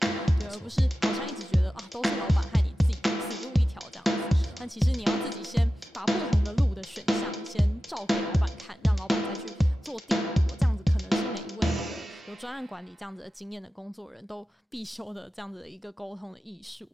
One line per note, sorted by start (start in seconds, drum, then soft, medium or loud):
0.02 snare loud
0.02 clap medium
0.02 closed hi-hat medium
0.28 kick loud
0.28 closed hi-hat medium
0.41 closed hi-hat medium
0.53 closed hi-hat medium
0.78 kick medium
0.78 closed hi-hat medium
0.91 closed hi-hat medium
1.03 snare loud
1.03 clap loud
1.03 closed hi-hat medium
1.29 closed hi-hat medium
1.41 closed hi-hat medium
1.54 kick loud
1.54 closed hi-hat medium
1.79 closed hi-hat medium
1.92 closed hi-hat medium
2.04 snare loud
2.04 clap medium
2.04 closed hi-hat medium
2.30 kick loud
2.30 open hi-hat medium
2.43 closed hi-hat medium
2.55 kick medium
2.55 closed hi-hat medium
2.80 kick medium
2.80 closed hi-hat medium
2.93 closed hi-hat medium
3.05 snare loud
3.05 clap loud
3.05 closed hi-hat medium
3.31 open hi-hat medium
3.43 closed hi-hat medium
3.56 kick loud
3.56 closed hi-hat medium
3.81 closed hi-hat medium
3.93 closed hi-hat medium
4.06 snare loud
4.06 closed hi-hat medium
4.31 kick medium
4.31 closed hi-hat medium
4.44 closed hi-hat medium
4.57 closed hi-hat medium
4.82 kick medium
4.82 closed hi-hat medium
4.94 closed hi-hat medium
5.07 snare loud
5.07 closed hi-hat medium
5.32 closed hi-hat medium
5.44 closed hi-hat medium
5.57 kick loud
5.57 closed hi-hat medium
5.82 closed hi-hat medium
5.95 closed hi-hat medium
6.08 snare loud
6.08 closed hi-hat medium
6.33 kick medium
6.33 closed hi-hat medium
6.46 closed hi-hat medium
6.58 kick medium
6.58 closed hi-hat medium
6.83 closed hi-hat medium
6.96 closed hi-hat medium
7.08 snare loud
7.08 closed hi-hat medium
7.34 closed hi-hat medium
7.46 closed hi-hat medium
7.59 kick loud
7.59 closed hi-hat medium
7.84 closed hi-hat medium
7.97 closed hi-hat medium
8.09 snare loud
8.09 closed hi-hat medium
8.35 kick medium
8.35 closed hi-hat medium
8.47 closed hi-hat medium
8.60 closed hi-hat medium
8.85 kick medium
8.85 closed hi-hat medium
8.98 closed hi-hat medium
9.10 snare loud
9.10 closed hi-hat medium
9.35 closed hi-hat medium
9.48 closed hi-hat medium
9.60 kick loud
9.60 closed hi-hat medium
9.86 closed hi-hat medium
9.98 closed hi-hat medium
10.11 snare loud
10.11 closed hi-hat medium
10.36 kick medium
10.36 closed hi-hat medium
10.49 closed hi-hat medium
10.62 kick medium
10.62 closed hi-hat medium
10.87 kick medium
10.87 closed hi-hat medium
10.99 closed hi-hat medium
11.12 snare loud
11.12 closed hi-hat medium
11.37 closed hi-hat medium
11.49 closed hi-hat soft
11.62 snare medium
11.62 floor tom medium
11.62 crash medium